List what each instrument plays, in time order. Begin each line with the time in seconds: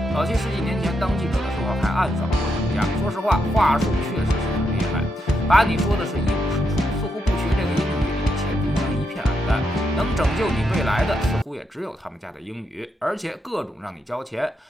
Already playing: tonewheel organ C4 E4 G4 C5, lead electric guitar E4
0.09 picked electric bass E2, overdriven electric guitar C3 G3, steel-string acoustic guitar G3 C4 E4
0.34 picked electric bass C2, steel-string acoustic guitar C3 E3 G3 C4 E4, overdriven electric guitar C3 G3 C4, lead electric guitar G3, kick, closed hi-hat
0.58 picked electric bass C2, overdriven electric guitar C3 G3, lead electric guitar A3, steel-string acoustic guitar C4 E4
0.63 steel-string acoustic guitar G3
0.84 picked electric bass C2, overdriven electric guitar C3 G3, steel-string acoustic guitar E3 G3 C4 E4, lead electric guitar A#3, snare, closed hi-hat
1.07 picked electric bass E2, overdriven electric guitar C3 G3, steel-string acoustic guitar G3 C4 E4, kick
1.32 picked electric bass C2, steel-string acoustic guitar C3 E3 G3 C4 E4, overdriven electric guitar C3 G3 C4, lead electric guitar C4, kick, closed hi-hat
1.57 picked electric bass C2, overdriven electric guitar C3 G3, steel-string acoustic guitar G3 C4 E4
1.81 picked electric bass C2, overdriven electric guitar C3 G3, steel-string acoustic guitar E3 G3 C4 E4, kick, snare, closed hi-hat
2.03 picked electric bass E2, tonewheel organ B3 C4, steel-string acoustic guitar E4
2.08 overdriven electric guitar C3 G3, steel-string acoustic guitar G3 C4, tonewheel organ D4 E4
2.14 tonewheel organ F4 G4
2.19 tonewheel organ A4 B4
2.25 tonewheel organ C5 D5
2.30 picked electric bass D1, overdriven electric guitar D2 A2 D3, tonewheel organ D4 F4 A4 D5 E5, reed electric piano F4 A4 D5, kick, crash
2.56 picked electric bass D1, overdriven electric guitar D2 A2
2.69 picked electric bass D1, overdriven electric guitar D2 A2
2.81 picked electric bass G1, overdriven electric guitar G2 D3, reed electric piano F4 A4 D5, snare, ride bell
2.93 picked electric bass D1, overdriven electric guitar D2 A2, snare
3.30 picked electric bass D1, overdriven electric guitar D2 A2, reed electric piano F4 A4 C5, kick, ride bell
3.43 picked electric bass D1, overdriven electric guitar D2 A2
3.55 picked electric bass G1, overdriven electric guitar G2 D3, reed electric piano F4 A4 D5, kick
3.68 picked electric bass D1, overdriven electric guitar D2 A2
3.80 picked electric bass D1, overdriven electric guitar D2 A2, reed electric piano F4 A4 C5, snare, ride bell
3.92 picked electric bass F1, overdriven electric guitar F2 C3, kick, snare
4.04 muted overdriven electric guitar stroke, muted distorted electric guitar stroke
4.16 picked electric bass D1, overdriven electric guitar D2 A2
4.28 picked electric bass D1, overdriven electric guitar D2 A2 D3, reed electric piano F4 A4 D5, kick, ride bell
4.54 picked electric bass D1, overdriven electric guitar D2 A2
4.66 picked electric bass D1, overdriven electric guitar D2 A2
4.78 picked electric bass G1, overdriven electric guitar G2 D3, reed electric piano F4 A4 D5, snare, ride bell
4.91 picked electric bass D1, overdriven electric guitar D2 A2
5.18 snare
5.27 picked electric bass D1, overdriven electric guitar D2 A2, reed electric piano F4 A4 D5, kick, ride bell
5.40 picked electric bass D1, overdriven electric guitar D2 A2
5.52 picked electric bass G1, overdriven electric guitar G2 D3, reed electric piano F4 A4 D5, kick
5.65 picked electric bass D1, overdriven electric guitar D2 A2
5.77 picked electric bass D1, overdriven electric guitar D2 A2, reed electric piano F4 A4 D5, snare, ride bell
5.90 picked electric bass F1, overdriven electric guitar F2 C3, kick
6.03 muted distorted electric guitar stroke, muted overdriven electric guitar stroke
6.15 picked electric bass D1, overdriven electric guitar D2 A2
6.27 picked electric bass G1, overdriven electric guitar G2 D3 G3, tonewheel organ G3 D4 G4 D5, reed electric piano D4 G4 D5, kick, ride bell
6.52 picked electric bass G1, overdriven electric guitar G2 D3
6.64 picked electric bass G1, overdriven electric guitar G2 D3
6.77 picked electric bass C2, overdriven electric guitar C3 G3, reed electric piano D4 G4 F5, snare, ride bell
6.89 picked electric bass G1, overdriven electric guitar G2 D3
7.26 picked electric bass A#1, overdriven electric guitar A#2 F3 A#3, reed electric piano D4 G4 A#4, kick, ride bell
7.50 picked electric bass C2, overdriven electric guitar C3 G3, reed electric piano D4 G4 D5, kick
7.63 picked electric bass F2, overdriven electric guitar F3 C4
7.75 picked electric bass D2, overdriven electric guitar D3 A3 D4, reed electric piano D4 G4 D5, snare, ride bell
7.90 snare
8.01 picked electric bass G1, overdriven electric guitar G2 D3 G3, kick
8.25 picked electric bass G1, overdriven electric guitar G2 D3 G3, reed electric piano D4 G4 D5, kick, ride bell
8.51 picked electric bass G1, overdriven electric guitar G2 D3
8.63 picked electric bass G1, overdriven electric guitar G2 D3
8.75 picked electric bass C2, overdriven electric guitar C3 G3, reed electric piano D4 G4 C5, snare, ride bell
8.87 picked electric bass G1, overdriven electric guitar G2 D3, snare
9.15 snare
9.24 picked electric bass A#1, overdriven electric guitar A#2 F3 A#3, reed electric piano D4 G4 F5, kick, ride bell
9.48 picked electric bass C2, overdriven electric guitar C3 G3, reed electric piano D4 G4 F5, kick
9.61 picked electric bass F2, overdriven electric guitar F3 C4
9.74 picked electric bass D2, overdriven electric guitar D3 A3 D4, reed electric piano D4 G4 D5, snare
9.98 picked electric bass G1, overdriven electric guitar G2 D3 G3, mid tom
10.12 floor tom
10.23 picked electric bass D1, overdriven electric guitar D2 A2 D3, steel-string acoustic guitar D3 A3 D4 F4, tonewheel organ A3 D4 F4 A4, lead electric guitar G4 C5, kick, ride
10.47 picked electric bass D1, overdriven electric guitar D2 A2, steel-string acoustic guitar A3 D4 F4, lead electric guitar G4, ride
10.51 lead electric guitar C5
10.71 picked electric bass D1, overdriven electric guitar D2 A2, steel-string acoustic guitar D3 A3 D4 F4, lead electric guitar G4, snare, ride
10.76 lead electric guitar C5
10.97 picked electric bass D1, overdriven electric guitar D2 A2 D3, steel-string acoustic guitar A3 D4 F4, lead electric guitar F4 A4, kick, ride
11.22 picked electric bass D1, overdriven electric guitar D2 A2, steel-string acoustic guitar D3 A3 D4 F4, lead electric guitar F4 A4, kick, ride